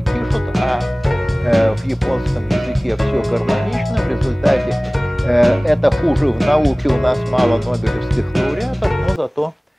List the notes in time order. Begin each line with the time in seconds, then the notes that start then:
0.06 B1 F#3 D#4 B4, kick, closed hi-hat
0.31 F#1 G#4 B4, kick, closed hi-hat
0.55 B1 F#4 B4 D#5 F#5, snare, closed hi-hat
0.67 snare
0.80 B1 B4 D#5, closed hi-hat
1.03 F#1 F#3 C#4 A4, kick, closed hi-hat
1.11 A#4
1.29 E1, kick, closed hi-hat
1.41 F#1
1.53 G#1 C#4 F#4 A#4, snare, closed hi-hat
1.77 A#1, closed hi-hat
1.89 closed hi-hat
2.01 B1 F#3 D#4 B4, kick, closed hi-hat
2.26 F#1, kick, closed hi-hat
2.50 B1 F#4 B4 D#5, snare, closed hi-hat
2.63 snare
2.75 B1, kick, closed hi-hat
2.88 snare
2.99 C#2 G#3 E4 C#5, kick, closed hi-hat
3.24 A#1, closed hi-hat
3.36 closed hi-hat
3.48 G#1 G#4 C#5 E5 F#5 A#5, snare, closed hi-hat
3.73 A#1 E5 G#5, closed hi-hat
3.85 closed hi-hat
3.97 B1 F#3 D#4 B4, kick, closed hi-hat
4.21 F#1, kick, closed hi-hat
4.45 B1 F#4 B4 D#5, snare, closed hi-hat
4.58 snare
4.70 B1 D#5 F#5, closed hi-hat
4.83 snare
4.93 F#1 F#3 C#4 A#4, kick, closed hi-hat
5.18 E1, kick, closed hi-hat
5.43 G#1 C#4 F#4 A#4, snare, closed hi-hat
5.67 A#1, closed hi-hat
5.91 B1 F#3 C#4 B4, kick, closed hi-hat
5.97 D#4
6.16 F#1, kick, closed hi-hat
6.40 B1 F#4 B4 D#5, snare, closed hi-hat
6.65 B1, kick, closed hi-hat
6.78 snare
6.89 C#2 G#3 E4 C#5, kick, closed hi-hat
7.14 A#1, closed hi-hat
7.26 closed hi-hat
7.38 G#1 E4 G#4 C#5, snare, closed hi-hat
7.62 A#1, closed hi-hat
7.74 closed hi-hat
7.86 B1 F#3 D#4 B4, kick, closed hi-hat
8.11 F#1, kick, closed hi-hat
8.35 B1 F#4 B4 D#5, snare, closed hi-hat
8.47 snare
8.60 B1, closed hi-hat
8.73 snare
8.84 F#1 F#3 C#4 A4, kick, closed hi-hat
8.91 A#4
9.08 E1, kick, closed hi-hat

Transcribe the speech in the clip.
и пишут, а Э, в японском языке все гармонично, в результате э, это хуже в науке, у нас мало нобелевских лауреатов, но зато